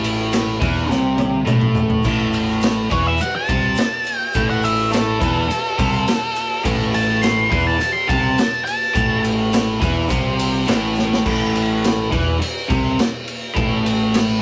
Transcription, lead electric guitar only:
2.92 C#5
3.07 E5
3.21 F#5
3.36 A5
4.16 G5
4.50 F#5
4.64 E5
4.92 A4
6.95 A5
7.22 C6
7.52 C6
7.67 A5
7.92 C6
8.09 A5
8.65 A5

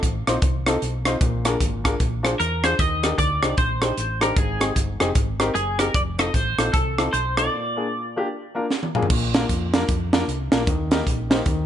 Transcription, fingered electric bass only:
0.03 A1
0.27 A#1
0.42 C2
0.82 B1
1.21 A#1
1.60 G#1
2.00 A#1
2.40 E2
2.79 D#2
3.18 D2
3.43 C2
3.58 A#1
3.98 A1
4.36 G#1
4.76 G1
5.01 F1
5.15 G#1
5.55 F#1
5.94 F1
6.34 A1
6.58 A#1
6.74 C2
7.13 B1
9.10 A#1
9.49 F2
9.89 F2
10.28 C2
10.53 A#1
10.67 D#2
11.07 A#1
11.46 D#2

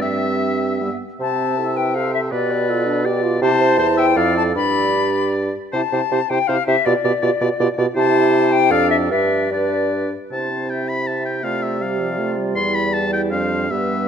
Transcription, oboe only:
0.02 E5
1.20 E5
2.31 B4
3.05 D5
3.42 C5
3.79 C5
3.97 E5
4.16 D5
4.54 D5
5.72 C5
5.92 C5
6.12 C5
6.31 C5
6.49 C5
6.67 C5
6.86 D5
7.04 D5
7.22 D5
7.41 D5
7.60 D5
7.78 D5
7.96 C5
8.71 D5
9.11 D5
9.53 D5
10.32 A5
10.70 G5
10.89 B5
11.07 A5
11.25 G5
11.44 F5
11.62 E5
11.81 F5
12.56 C6
12.75 B5
12.94 A5
13.13 G5
13.32 F5
13.71 E5

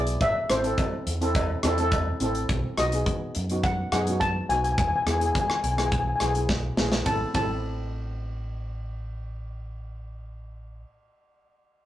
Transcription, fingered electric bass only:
Already playing: B1
0.20 A1
0.49 A1
1.06 E2
1.63 E2
2.20 A1
2.49 B1
2.78 B1
3.36 F#2
3.92 F#2
4.49 B1
4.78 E2
5.06 E2
5.63 B1
6.21 B1
6.78 A#1
7.06 A1
7.35 A1

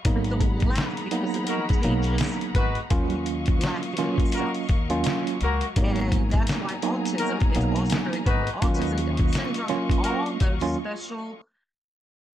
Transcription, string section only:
0.05 G#4 F#5 A#5 B5
2.91 F#3 D#5 F5 C#6
5.77 G#4 G#5 A#5
8.63 D#5 F5 C#6

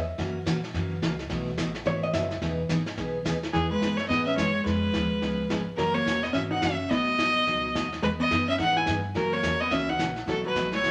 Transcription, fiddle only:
3.53 G#4
3.70 B4
3.97 C#5
4.08 D#5
4.26 E5
4.37 C#5
4.65 B4
5.76 A#4
5.94 C#5
6.23 D#5
6.33 E5
6.51 F#5
6.62 E5
6.90 D#5
8.03 B4
8.20 D#5
8.49 E5
8.60 F#5
8.77 G#5
9.16 A#4
9.33 C#5
9.61 D#5
9.71 E5
9.89 F#5
10.29 A4
10.46 B4
10.75 C#5

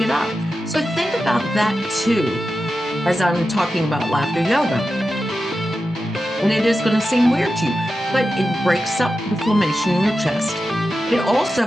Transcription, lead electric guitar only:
Already playing: A4
0.75 E5
1.21 D5
1.40 C5
1.63 A4
1.85 A4
4.02 A5
4.13 C6
4.23 A5
4.34 G5
4.45 E5
4.57 G5
4.69 E5
4.79 D5
4.91 C5
5.02 D5
5.11 C5
5.21 A4
5.32 G4
5.53 A4
6.16 C5
6.40 D5
6.61 E5
7.04 A5
7.26 G5
7.47 A5
7.90 G5
9.42 C6
9.84 A5
10.06 E5
10.27 D5
10.49 A4
10.69 G4
10.92 E4
11.14 G4
11.36 E5

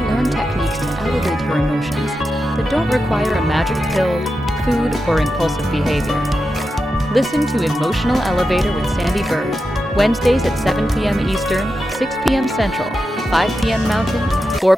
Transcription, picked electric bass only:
Already playing: D2
0.13 D3
0.48 G#1
0.82 D3
1.05 E2
1.40 D2
1.51 D3
1.86 D2
2.21 D2
2.43 D2
2.77 A2
3.11 D3
3.33 E2
3.69 D2
4.37 C#2
4.49 D2
4.72 D3
5.06 A1
5.41 D3
5.64 F#2
5.97 D2
6.09 D3
6.43 D2
6.78 D2
7.00 D2
7.36 D2
7.70 D3
7.94 A1
8.28 D2
8.96 F#2
9.07 D2
9.30 D3
9.64 G#1
9.98 D3
10.22 E2
10.55 D2
10.67 D3
11.02 D2
13.63 D2
13.85 F#2
14.42 D2
14.54 D2

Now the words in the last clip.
learn techniques to elevate your emotions that don't require a magic pill, food, or impulsive behavior. Listen to Emotional Elevator with Sandee Byrd, Wednesdays at 7 p.m. Eastern, 6 p.m. Central, 5 p.m. Mountain, 4